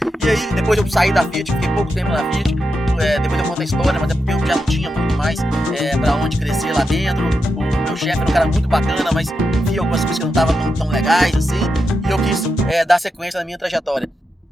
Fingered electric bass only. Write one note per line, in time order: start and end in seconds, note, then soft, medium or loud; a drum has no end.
0.23 0.35 C2 medium
0.51 0.86 A#1 medium
0.93 1.16 A#1 medium
1.49 1.83 A#1 medium
1.91 2.14 A#1 medium
2.33 2.44 C2 medium
2.45 2.73 C2 medium
2.73 3.09 A#1 medium
3.17 3.40 C2 medium
3.72 3.83 C2 medium
3.85 3.97 C2 medium
4.01 4.46 C2 medium
4.57 muted fingered electric bass stroke soft
4.68 4.80 C2 medium
4.96 5.31 A#1 medium
5.38 5.61 A#1 medium
5.92 6.27 A#1 medium
6.33 6.56 A#1 medium
6.76 6.88 C2 medium
6.90 7.18 C2 medium
7.18 7.53 A#1 medium
7.60 7.83 C2 medium
8.15 8.26 C2 medium
8.28 8.40 C2 medium
8.43 8.89 C2 medium
8.98 muted fingered electric bass stroke soft
9.12 9.24 C2 medium
9.39 9.74 A#1 medium
9.81 10.04 A#1 medium
10.37 10.71 A#1 medium
10.78 11.01 A#1 medium
11.20 11.31 C2 medium
11.33 11.61 C2 medium
11.61 11.97 A#1 medium
12.05 12.28 C2 medium
12.59 12.70 C2 medium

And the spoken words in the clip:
e aí depois eu saí da Fiat, fiquei pouco tempo na Fiat, é, depois eu conto a história, mas é porque eu já não tinha muito mais é, para onde crescer lá dentro. O meu chefe era um cara muito bacana, mas via algumas coisas que não estavam tão, tão legais assim, e eu quis é, dar sequência na minha trajetória.